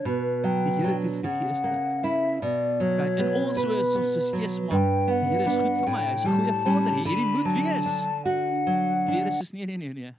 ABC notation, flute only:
X:1
M:6/8
L:1/8
Q:3/8=51
K:D
V:1 name="Flute"
B g z f2 e | d c2 B2 z | g f2 g a2 | b a2 f3 |]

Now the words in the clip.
Die Here toets die geeste. Kyk, in ons oë is ons soos Jesus, maar die Here is goed vir my. Hy's 'n goeie Vader. Hierdie moet wees. En die Here sê nee nee nee nee.